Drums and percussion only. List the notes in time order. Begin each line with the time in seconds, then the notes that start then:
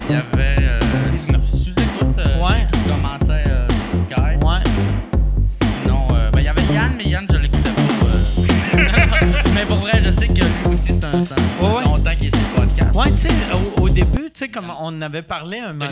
0.33 kick
0.58 kick
0.81 snare
1.29 kick
1.77 snare
2.01 kick
2.25 kick
2.50 kick
2.73 snare
3.21 kick
3.46 kick
3.69 snare
4.17 kick
4.42 kick
4.65 snare
5.13 kick
5.61 snare
5.85 kick
6.09 kick
6.34 kick
6.57 snare
7.30 kick
7.53 snare
7.65 snare
7.77 snare
7.89 snare
8.01 kick, closed hi-hat, crash
8.13 closed hi-hat
8.26 closed hi-hat
8.37 closed hi-hat
8.49 snare, closed hi-hat
8.61 closed hi-hat
8.73 kick, closed hi-hat
8.85 closed hi-hat
8.97 kick, closed hi-hat
9.10 closed hi-hat
9.21 kick, closed hi-hat
9.33 closed hi-hat
9.45 snare, closed hi-hat
9.57 closed hi-hat
9.70 open hi-hat
9.82 closed hi-hat
9.93 kick, closed hi-hat
10.05 closed hi-hat
10.18 kick, closed hi-hat
10.29 closed hi-hat
10.41 snare, closed hi-hat
10.53 closed hi-hat
10.65 kick, closed hi-hat
10.77 closed hi-hat
10.89 closed hi-hat
11.02 closed hi-hat
11.13 closed hi-hat
11.25 closed hi-hat
11.37 snare, closed hi-hat
11.49 closed hi-hat
11.62 open hi-hat
11.74 closed hi-hat
11.85 kick, closed hi-hat
11.97 closed hi-hat
12.10 closed hi-hat
12.21 closed hi-hat
12.33 snare, closed hi-hat
12.45 closed hi-hat
12.57 kick, closed hi-hat
12.69 closed hi-hat
12.81 kick, closed hi-hat
12.93 closed hi-hat
13.05 kick, closed hi-hat
13.17 closed hi-hat
13.29 snare, closed hi-hat
13.41 closed hi-hat
13.53 open hi-hat
13.65 closed hi-hat
13.77 kick, closed hi-hat
13.89 closed hi-hat
14.01 kick, closed hi-hat
14.13 closed hi-hat